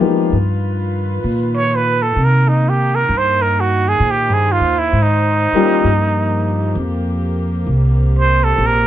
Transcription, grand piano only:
Already playing: G#3 C4 D4 G#4
0.00 F3 A#3 B3 D#4 G4
5.54 G3 A#3 C#4 F4 G4

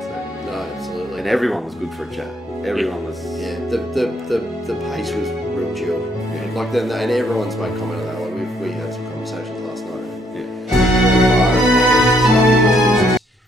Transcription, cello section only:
0.13 D#2
0.73 C#2
1.33 A2
1.73 E2
5.44 G#2
6.16 A2
10.72 F#3
11.53 B3
12.28 A3
12.64 G#3
13.02 F#3

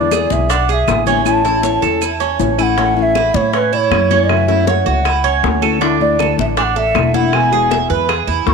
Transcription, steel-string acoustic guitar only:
Already playing: G#3 B3 E4
0.11 D3 G#3 B3 E4
0.49 muted steel-string acoustic guitar stroke
0.87 D3 G#3 B3 E4
1.06 D3 G#3 B3 E4
1.25 E3 A3 C#4 E4
1.44 A3 C#4 E4
1.64 E3 A3 C#4 E4
2.02 muted steel-string acoustic guitar stroke
2.39 E3 A3 C#4 E4
2.58 A3 C#4 E4
2.77 E3 A3 C#4 E4
2.96 A3 C#4 E4
3.16 E3 A3 C#4 E4
3.54 muted steel-string acoustic guitar stroke
3.91 E3 A3 C#4 E4
4.10 A3 C#4 E4
4.29 C#3 E3 A3 C#4 F#4
4.48 E3 A3 C#4 F#4
4.67 E3 A3 C#4
5.05 muted steel-string acoustic guitar stroke
5.43 E3 A3 C#4 F#4
5.62 E3 A3 C#4 F#4
5.81 D3 A3 D4 E4
6.00 A3 D4 E4
6.19 D3 E4
6.57 muted steel-string acoustic guitar stroke
6.96 D3 A3 D4 E4
7.14 A3 D4 E4
7.33 B2 E3 G#3 B3 F#4
7.52 E3 G#3 B3 F#4
7.71 E3 G#3 B3 F#4
8.09 muted steel-string acoustic guitar stroke
8.47 E3 G#3 B3 F#4

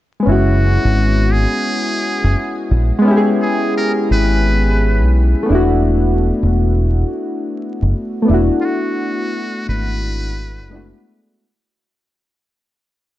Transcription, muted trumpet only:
0.28 F#4
1.33 G#4
3.42 G#4
3.77 A#4
4.12 B4
8.61 F4
8.65 F#4
9.70 B4

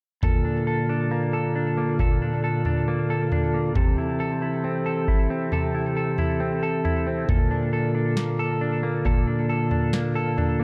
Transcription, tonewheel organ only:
0.23 D3 A#3 F4 A4
2.00 A4
3.76 E3 C4 G4 A4
7.30 D3 A#3 F4

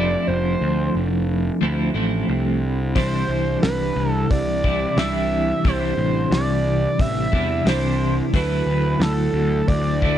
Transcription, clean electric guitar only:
Already playing: F3 A3 C4 E4
1.61 F3 A3 C4 E4
1.94 F3 A3 C4 E4
2.95 C3 E3 G3 D4 E4
4.64 C3 E3 G3 D4 E4
4.97 C3 E3 G3 D4 E4
5.65 C3 E3 G3 D4 E4
7.32 C3 E3 G3 D4 E4
7.65 C3 E3 G3 D4 E4
8.34 D3 F#3 A3 E4
10.02 D3 F#3 A3 E4

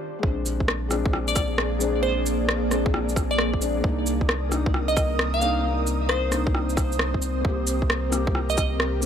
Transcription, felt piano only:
Already playing: D4 F4 G4
0.19 G#3 C4
0.27 D4
0.89 G#3 C4 D4
1.79 G#3 C4 D4
2.00 G#3 C4
2.08 D4
2.69 G#3 C4 D4
3.59 G#3 C4 D4
3.80 A#3 D4
3.88 D#4
4.49 A#3 D4
4.53 D#4
5.39 A#3 D4
5.44 D#4
5.60 A#3 D4
5.68 D#4
6.30 A#3 D4 D#4
7.41 A#3 C4
7.48 G4
8.10 A#3 C4 G4
9.00 A#3 C4

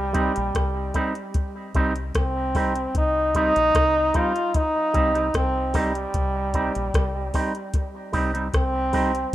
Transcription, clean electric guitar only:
0.13 G3 C4 D#4
0.94 G3 C4 D#4
1.75 G3 C4 D#4
2.55 G3 C4 D#4
3.35 G3 C4 D#4
4.14 G3 C4 D#4
4.94 G3 C4 D#4
5.15 G3 C4 D#4
5.74 G3 C4 D#4
6.54 G3 C4 D#4
7.34 G3 C4 D#4
8.13 G3 C4 D#4
8.34 G3 C4 D#4
8.93 G3 C4 D#4

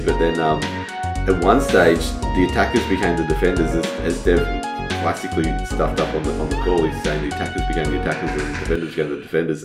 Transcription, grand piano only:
0.07 A#3 C#4 F4 G#4
1.42 A#3 C#4 F4 G#4
1.95 B3 D#4 F4 G#4
3.56 B3 D#4 F4 A#4
4.36 A#3 C#4 F4 G#4
5.70 F3 A#3 C#4 G#4
6.24 A#3 C#4 F4 G#4
7.84 F3 A#3 C#4 A#4

